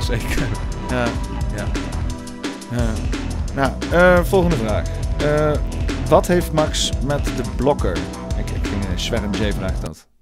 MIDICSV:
0, 0, Header, 1, 6, 480
1, 0, Start_track
1, 0, Key_signature, 1, "minor"
1, 0, Tempo, 344828
1, 42, Time_signature, 4, 2, 24, 8
1, 13735, End_track
2, 0, Start_track
2, 0, Title_t, "String section"
2, 0, Program_c, 0, 48
2, 0, Note_on_c, 0, 64, 78
2, 0, Note_on_c, 0, 67, 74
2, 0, Note_on_c, 0, 71, 73
2, 0, Note_on_c, 0, 83, 73
2, 3882, Note_off_c, 0, 64, 0
2, 3882, Note_off_c, 0, 67, 0
2, 3883, Note_off_c, 0, 71, 0
2, 3907, Note_off_c, 0, 83, 0
2, 13735, End_track
3, 0, Start_track
3, 0, Title_t, "Ambient pad"
3, 0, Program_c, 1, 92
3, 0, Note_on_c, 1, 55, 84
3, 0, Note_on_c, 1, 59, 77
3, 0, Note_on_c, 1, 64, 77
3, 0, Note_on_c, 1, 74, 92
3, 3827, Note_off_c, 1, 55, 0
3, 3827, Note_off_c, 1, 59, 0
3, 3827, Note_off_c, 1, 64, 0
3, 3850, Note_off_c, 1, 74, 0
3, 3881, Note_on_c, 1, 55, 82
3, 3881, Note_on_c, 1, 71, 92
3, 3882, Note_on_c, 1, 59, 77
3, 3882, Note_on_c, 1, 64, 79
3, 11530, Note_off_c, 1, 71, 0
3, 11560, Note_on_c, 1, 69, 96
3, 13735, Note_off_c, 1, 55, 0
3, 13735, Note_off_c, 1, 59, 0
3, 13735, Note_off_c, 1, 64, 0
3, 13735, Note_off_c, 1, 69, 0
3, 13735, End_track
4, 0, Start_track
4, 0, Title_t, "Wobble bass"
4, 0, Program_c, 2, 39
4, 1242, Note_on_c, 2, 35, 102
4, 1943, Note_off_c, 2, 35, 0
4, 1961, Note_on_c, 2, 28, 93
4, 2662, Note_off_c, 2, 28, 0
4, 5083, Note_on_c, 2, 35, 101
4, 5784, Note_off_c, 2, 35, 0
4, 5802, Note_on_c, 2, 28, 97
4, 6503, Note_off_c, 2, 28, 0
4, 8922, Note_on_c, 2, 35, 101
4, 9623, Note_off_c, 2, 35, 0
4, 9642, Note_on_c, 2, 28, 95
4, 10343, Note_off_c, 2, 28, 0
4, 10362, Note_on_c, 2, 35, 95
4, 11543, Note_off_c, 2, 35, 0
4, 12763, Note_on_c, 2, 35, 102
4, 13463, Note_off_c, 2, 35, 0
4, 13482, Note_on_c, 2, 28, 96
4, 13735, Note_off_c, 2, 28, 0
4, 13735, End_track
5, 0, Start_track
5, 0, Title_t, "Detuned saw bass"
5, 0, Program_c, 3, 39
5, 42, Note_on_c, 3, 28, 98
5, 1223, Note_off_c, 3, 28, 0
5, 2683, Note_on_c, 3, 28, 98
5, 2922, Note_off_c, 3, 28, 0
5, 3882, Note_on_c, 3, 28, 98
5, 5063, Note_off_c, 3, 28, 0
5, 6522, Note_on_c, 3, 29, 97
5, 7223, Note_off_c, 3, 29, 0
5, 7241, Note_on_c, 3, 29, 96
5, 7703, Note_off_c, 3, 29, 0
5, 7722, Note_on_c, 3, 28, 101
5, 8557, Note_off_c, 3, 28, 0
5, 8557, Note_on_c, 3, 27, 101
5, 8903, Note_off_c, 3, 27, 0
5, 11561, Note_on_c, 3, 28, 97
5, 12397, Note_off_c, 3, 28, 0
5, 12397, Note_on_c, 3, 27, 97
5, 12743, Note_off_c, 3, 27, 0
5, 13735, End_track
6, 0, Start_track
6, 0, Title_t, "Drums"
6, 42, Note_on_c, 9, 36, 115
6, 43, Note_on_c, 9, 42, 99
6, 182, Note_off_c, 9, 36, 0
6, 182, Note_off_c, 9, 42, 0
6, 283, Note_on_c, 9, 40, 36
6, 283, Note_on_c, 9, 42, 71
6, 283, Note_on_c, 9, 69, 65
6, 402, Note_on_c, 9, 36, 98
6, 403, Note_off_c, 9, 40, 0
6, 403, Note_on_c, 9, 40, 34
6, 422, Note_off_c, 9, 42, 0
6, 422, Note_off_c, 9, 69, 0
6, 522, Note_on_c, 9, 38, 118
6, 522, Note_on_c, 9, 42, 98
6, 541, Note_off_c, 9, 36, 0
6, 542, Note_off_c, 9, 40, 0
6, 642, Note_on_c, 9, 40, 35
6, 661, Note_off_c, 9, 38, 0
6, 661, Note_off_c, 9, 42, 0
6, 762, Note_on_c, 9, 42, 69
6, 762, Note_on_c, 9, 69, 63
6, 781, Note_off_c, 9, 40, 0
6, 882, Note_on_c, 9, 36, 59
6, 901, Note_off_c, 9, 42, 0
6, 901, Note_off_c, 9, 69, 0
6, 1001, Note_on_c, 9, 42, 97
6, 1021, Note_off_c, 9, 36, 0
6, 1141, Note_off_c, 9, 42, 0
6, 1241, Note_on_c, 9, 42, 70
6, 1241, Note_on_c, 9, 69, 64
6, 1381, Note_off_c, 9, 42, 0
6, 1381, Note_off_c, 9, 69, 0
6, 1481, Note_on_c, 9, 38, 116
6, 1481, Note_on_c, 9, 42, 98
6, 1602, Note_on_c, 9, 36, 103
6, 1602, Note_on_c, 9, 69, 30
6, 1621, Note_off_c, 9, 38, 0
6, 1621, Note_off_c, 9, 42, 0
6, 1722, Note_off_c, 9, 69, 0
6, 1722, Note_on_c, 9, 42, 68
6, 1722, Note_on_c, 9, 69, 63
6, 1741, Note_off_c, 9, 36, 0
6, 1842, Note_on_c, 9, 40, 32
6, 1861, Note_off_c, 9, 42, 0
6, 1861, Note_off_c, 9, 69, 0
6, 1961, Note_on_c, 9, 36, 118
6, 1962, Note_on_c, 9, 42, 100
6, 1982, Note_off_c, 9, 40, 0
6, 2083, Note_on_c, 9, 69, 29
6, 2101, Note_off_c, 9, 36, 0
6, 2101, Note_off_c, 9, 42, 0
6, 2202, Note_off_c, 9, 69, 0
6, 2202, Note_on_c, 9, 40, 37
6, 2202, Note_on_c, 9, 42, 71
6, 2202, Note_on_c, 9, 69, 63
6, 2322, Note_on_c, 9, 36, 102
6, 2323, Note_off_c, 9, 40, 0
6, 2323, Note_on_c, 9, 40, 36
6, 2341, Note_off_c, 9, 42, 0
6, 2341, Note_off_c, 9, 69, 0
6, 2442, Note_on_c, 9, 38, 123
6, 2442, Note_on_c, 9, 42, 102
6, 2461, Note_off_c, 9, 36, 0
6, 2462, Note_off_c, 9, 40, 0
6, 2562, Note_on_c, 9, 40, 37
6, 2562, Note_on_c, 9, 69, 29
6, 2581, Note_off_c, 9, 38, 0
6, 2581, Note_off_c, 9, 42, 0
6, 2680, Note_off_c, 9, 69, 0
6, 2680, Note_on_c, 9, 46, 74
6, 2680, Note_on_c, 9, 69, 64
6, 2701, Note_off_c, 9, 40, 0
6, 2802, Note_on_c, 9, 36, 61
6, 2819, Note_off_c, 9, 46, 0
6, 2819, Note_off_c, 9, 69, 0
6, 2920, Note_on_c, 9, 42, 103
6, 2941, Note_off_c, 9, 36, 0
6, 3042, Note_on_c, 9, 69, 30
6, 3060, Note_off_c, 9, 42, 0
6, 3162, Note_off_c, 9, 69, 0
6, 3162, Note_on_c, 9, 42, 73
6, 3162, Note_on_c, 9, 69, 66
6, 3301, Note_off_c, 9, 42, 0
6, 3301, Note_off_c, 9, 69, 0
6, 3402, Note_on_c, 9, 38, 115
6, 3402, Note_on_c, 9, 42, 98
6, 3522, Note_on_c, 9, 69, 30
6, 3541, Note_off_c, 9, 38, 0
6, 3541, Note_off_c, 9, 42, 0
6, 3641, Note_off_c, 9, 69, 0
6, 3641, Note_on_c, 9, 42, 73
6, 3641, Note_on_c, 9, 69, 61
6, 3781, Note_off_c, 9, 42, 0
6, 3781, Note_off_c, 9, 69, 0
6, 3882, Note_on_c, 9, 36, 122
6, 3882, Note_on_c, 9, 42, 99
6, 3882, Note_on_c, 9, 49, 111
6, 4021, Note_off_c, 9, 36, 0
6, 4021, Note_off_c, 9, 42, 0
6, 4021, Note_off_c, 9, 49, 0
6, 4123, Note_on_c, 9, 40, 38
6, 4123, Note_on_c, 9, 42, 70
6, 4123, Note_on_c, 9, 69, 60
6, 4242, Note_off_c, 9, 40, 0
6, 4242, Note_on_c, 9, 36, 109
6, 4242, Note_on_c, 9, 40, 37
6, 4262, Note_off_c, 9, 42, 0
6, 4262, Note_off_c, 9, 69, 0
6, 4362, Note_on_c, 9, 38, 123
6, 4362, Note_on_c, 9, 42, 101
6, 4381, Note_off_c, 9, 36, 0
6, 4381, Note_off_c, 9, 40, 0
6, 4483, Note_on_c, 9, 40, 38
6, 4501, Note_off_c, 9, 38, 0
6, 4501, Note_off_c, 9, 42, 0
6, 4602, Note_on_c, 9, 42, 70
6, 4602, Note_on_c, 9, 69, 60
6, 4622, Note_off_c, 9, 40, 0
6, 4722, Note_on_c, 9, 36, 61
6, 4741, Note_off_c, 9, 42, 0
6, 4741, Note_off_c, 9, 69, 0
6, 4842, Note_on_c, 9, 42, 100
6, 4861, Note_off_c, 9, 36, 0
6, 4982, Note_off_c, 9, 42, 0
6, 5082, Note_on_c, 9, 42, 72
6, 5082, Note_on_c, 9, 69, 60
6, 5221, Note_off_c, 9, 42, 0
6, 5221, Note_off_c, 9, 69, 0
6, 5321, Note_on_c, 9, 38, 118
6, 5321, Note_on_c, 9, 42, 98
6, 5442, Note_on_c, 9, 36, 105
6, 5442, Note_on_c, 9, 69, 29
6, 5460, Note_off_c, 9, 38, 0
6, 5460, Note_off_c, 9, 42, 0
6, 5562, Note_off_c, 9, 69, 0
6, 5562, Note_on_c, 9, 42, 72
6, 5562, Note_on_c, 9, 69, 61
6, 5581, Note_off_c, 9, 36, 0
6, 5682, Note_on_c, 9, 40, 36
6, 5701, Note_off_c, 9, 42, 0
6, 5701, Note_off_c, 9, 69, 0
6, 5802, Note_on_c, 9, 36, 127
6, 5803, Note_on_c, 9, 42, 100
6, 5821, Note_off_c, 9, 40, 0
6, 5923, Note_on_c, 9, 69, 28
6, 5941, Note_off_c, 9, 36, 0
6, 5942, Note_off_c, 9, 42, 0
6, 6043, Note_off_c, 9, 69, 0
6, 6043, Note_on_c, 9, 40, 39
6, 6043, Note_on_c, 9, 42, 66
6, 6043, Note_on_c, 9, 69, 57
6, 6162, Note_off_c, 9, 40, 0
6, 6162, Note_on_c, 9, 36, 108
6, 6162, Note_on_c, 9, 40, 36
6, 6182, Note_off_c, 9, 42, 0
6, 6182, Note_off_c, 9, 69, 0
6, 6282, Note_on_c, 9, 38, 127
6, 6282, Note_on_c, 9, 42, 96
6, 6301, Note_off_c, 9, 36, 0
6, 6301, Note_off_c, 9, 40, 0
6, 6403, Note_on_c, 9, 40, 39
6, 6403, Note_on_c, 9, 69, 27
6, 6421, Note_off_c, 9, 38, 0
6, 6421, Note_off_c, 9, 42, 0
6, 6523, Note_off_c, 9, 69, 0
6, 6523, Note_on_c, 9, 46, 79
6, 6523, Note_on_c, 9, 69, 58
6, 6542, Note_off_c, 9, 40, 0
6, 6642, Note_on_c, 9, 36, 64
6, 6663, Note_off_c, 9, 46, 0
6, 6663, Note_off_c, 9, 69, 0
6, 6762, Note_on_c, 9, 42, 98
6, 6781, Note_off_c, 9, 36, 0
6, 6882, Note_on_c, 9, 69, 28
6, 6901, Note_off_c, 9, 42, 0
6, 7001, Note_off_c, 9, 69, 0
6, 7001, Note_on_c, 9, 42, 68
6, 7001, Note_on_c, 9, 69, 60
6, 7002, Note_on_c, 9, 36, 111
6, 7122, Note_off_c, 9, 36, 0
6, 7122, Note_on_c, 9, 36, 62
6, 7140, Note_off_c, 9, 42, 0
6, 7140, Note_off_c, 9, 69, 0
6, 7241, Note_on_c, 9, 38, 126
6, 7241, Note_on_c, 9, 42, 96
6, 7261, Note_off_c, 9, 36, 0
6, 7362, Note_on_c, 9, 69, 28
6, 7380, Note_off_c, 9, 38, 0
6, 7380, Note_off_c, 9, 42, 0
6, 7483, Note_off_c, 9, 69, 0
6, 7483, Note_on_c, 9, 42, 69
6, 7483, Note_on_c, 9, 69, 59
6, 7622, Note_off_c, 9, 42, 0
6, 7622, Note_off_c, 9, 69, 0
6, 7722, Note_on_c, 9, 36, 127
6, 7722, Note_on_c, 9, 42, 92
6, 7861, Note_off_c, 9, 36, 0
6, 7861, Note_off_c, 9, 42, 0
6, 7962, Note_on_c, 9, 40, 37
6, 7962, Note_on_c, 9, 42, 66
6, 7962, Note_on_c, 9, 69, 57
6, 8082, Note_off_c, 9, 40, 0
6, 8082, Note_on_c, 9, 36, 112
6, 8082, Note_on_c, 9, 40, 38
6, 8102, Note_off_c, 9, 42, 0
6, 8102, Note_off_c, 9, 69, 0
6, 8202, Note_on_c, 9, 38, 127
6, 8202, Note_on_c, 9, 42, 93
6, 8221, Note_off_c, 9, 36, 0
6, 8222, Note_off_c, 9, 40, 0
6, 8321, Note_on_c, 9, 40, 37
6, 8341, Note_off_c, 9, 38, 0
6, 8341, Note_off_c, 9, 42, 0
6, 8441, Note_on_c, 9, 42, 66
6, 8441, Note_on_c, 9, 69, 59
6, 8460, Note_off_c, 9, 40, 0
6, 8562, Note_on_c, 9, 36, 65
6, 8580, Note_off_c, 9, 42, 0
6, 8580, Note_off_c, 9, 69, 0
6, 8681, Note_on_c, 9, 42, 94
6, 8701, Note_off_c, 9, 36, 0
6, 8821, Note_off_c, 9, 42, 0
6, 8923, Note_on_c, 9, 42, 67
6, 8923, Note_on_c, 9, 69, 61
6, 9062, Note_off_c, 9, 42, 0
6, 9062, Note_off_c, 9, 69, 0
6, 9162, Note_on_c, 9, 38, 127
6, 9162, Note_on_c, 9, 42, 91
6, 9282, Note_on_c, 9, 36, 109
6, 9283, Note_on_c, 9, 69, 27
6, 9301, Note_off_c, 9, 38, 0
6, 9301, Note_off_c, 9, 42, 0
6, 9403, Note_off_c, 9, 69, 0
6, 9403, Note_on_c, 9, 42, 67
6, 9403, Note_on_c, 9, 69, 57
6, 9421, Note_off_c, 9, 36, 0
6, 9523, Note_on_c, 9, 40, 36
6, 9542, Note_off_c, 9, 42, 0
6, 9542, Note_off_c, 9, 69, 0
6, 9642, Note_on_c, 9, 36, 126
6, 9643, Note_on_c, 9, 42, 93
6, 9662, Note_off_c, 9, 40, 0
6, 9763, Note_on_c, 9, 69, 27
6, 9781, Note_off_c, 9, 36, 0
6, 9782, Note_off_c, 9, 42, 0
6, 9884, Note_off_c, 9, 69, 0
6, 9884, Note_on_c, 9, 40, 36
6, 9884, Note_on_c, 9, 42, 67
6, 9884, Note_on_c, 9, 69, 58
6, 10002, Note_on_c, 9, 36, 110
6, 10003, Note_off_c, 9, 40, 0
6, 10003, Note_on_c, 9, 40, 36
6, 10023, Note_off_c, 9, 42, 0
6, 10023, Note_off_c, 9, 69, 0
6, 10121, Note_on_c, 9, 38, 126
6, 10121, Note_on_c, 9, 42, 91
6, 10141, Note_off_c, 9, 36, 0
6, 10142, Note_off_c, 9, 40, 0
6, 10242, Note_on_c, 9, 40, 35
6, 10242, Note_on_c, 9, 69, 26
6, 10261, Note_off_c, 9, 38, 0
6, 10261, Note_off_c, 9, 42, 0
6, 10362, Note_off_c, 9, 69, 0
6, 10362, Note_on_c, 9, 46, 86
6, 10362, Note_on_c, 9, 69, 58
6, 10381, Note_off_c, 9, 40, 0
6, 10482, Note_on_c, 9, 36, 62
6, 10501, Note_off_c, 9, 46, 0
6, 10501, Note_off_c, 9, 69, 0
6, 10602, Note_on_c, 9, 42, 88
6, 10621, Note_off_c, 9, 36, 0
6, 10722, Note_on_c, 9, 69, 28
6, 10741, Note_off_c, 9, 42, 0
6, 10842, Note_off_c, 9, 69, 0
6, 10842, Note_on_c, 9, 36, 114
6, 10842, Note_on_c, 9, 42, 65
6, 10842, Note_on_c, 9, 69, 59
6, 10961, Note_off_c, 9, 36, 0
6, 10961, Note_on_c, 9, 36, 65
6, 10981, Note_off_c, 9, 42, 0
6, 10981, Note_off_c, 9, 69, 0
6, 11082, Note_on_c, 9, 38, 126
6, 11082, Note_on_c, 9, 42, 89
6, 11101, Note_off_c, 9, 36, 0
6, 11202, Note_on_c, 9, 69, 27
6, 11221, Note_off_c, 9, 38, 0
6, 11221, Note_off_c, 9, 42, 0
6, 11322, Note_off_c, 9, 69, 0
6, 11322, Note_on_c, 9, 42, 64
6, 11322, Note_on_c, 9, 69, 59
6, 11461, Note_off_c, 9, 42, 0
6, 11461, Note_off_c, 9, 69, 0
6, 11562, Note_on_c, 9, 36, 121
6, 11562, Note_on_c, 9, 42, 88
6, 11701, Note_off_c, 9, 36, 0
6, 11701, Note_off_c, 9, 42, 0
6, 11803, Note_on_c, 9, 40, 36
6, 11803, Note_on_c, 9, 42, 67
6, 11803, Note_on_c, 9, 69, 64
6, 11922, Note_on_c, 9, 36, 104
6, 11923, Note_off_c, 9, 40, 0
6, 11923, Note_on_c, 9, 40, 34
6, 11942, Note_off_c, 9, 42, 0
6, 11942, Note_off_c, 9, 69, 0
6, 12043, Note_on_c, 9, 38, 119
6, 12043, Note_on_c, 9, 42, 90
6, 12061, Note_off_c, 9, 36, 0
6, 12062, Note_off_c, 9, 40, 0
6, 12163, Note_on_c, 9, 40, 36
6, 12182, Note_off_c, 9, 38, 0
6, 12182, Note_off_c, 9, 42, 0
6, 12283, Note_on_c, 9, 42, 65
6, 12283, Note_on_c, 9, 69, 59
6, 12302, Note_off_c, 9, 40, 0
6, 12402, Note_on_c, 9, 36, 61
6, 12422, Note_off_c, 9, 42, 0
6, 12422, Note_off_c, 9, 69, 0
6, 12522, Note_on_c, 9, 42, 89
6, 12541, Note_off_c, 9, 36, 0
6, 12662, Note_off_c, 9, 42, 0
6, 12763, Note_on_c, 9, 42, 65
6, 12763, Note_on_c, 9, 69, 63
6, 12902, Note_off_c, 9, 42, 0
6, 12902, Note_off_c, 9, 69, 0
6, 13002, Note_on_c, 9, 38, 121
6, 13002, Note_on_c, 9, 42, 90
6, 13121, Note_on_c, 9, 36, 109
6, 13123, Note_on_c, 9, 69, 29
6, 13141, Note_off_c, 9, 38, 0
6, 13141, Note_off_c, 9, 42, 0
6, 13242, Note_off_c, 9, 69, 0
6, 13242, Note_on_c, 9, 42, 66
6, 13242, Note_on_c, 9, 69, 60
6, 13260, Note_off_c, 9, 36, 0
6, 13364, Note_on_c, 9, 40, 31
6, 13382, Note_off_c, 9, 42, 0
6, 13382, Note_off_c, 9, 69, 0
6, 13481, Note_on_c, 9, 36, 119
6, 13483, Note_on_c, 9, 42, 94
6, 13503, Note_off_c, 9, 40, 0
6, 13603, Note_on_c, 9, 69, 29
6, 13620, Note_off_c, 9, 36, 0
6, 13622, Note_off_c, 9, 42, 0
6, 13735, Note_off_c, 9, 69, 0
6, 13735, End_track
0, 0, End_of_file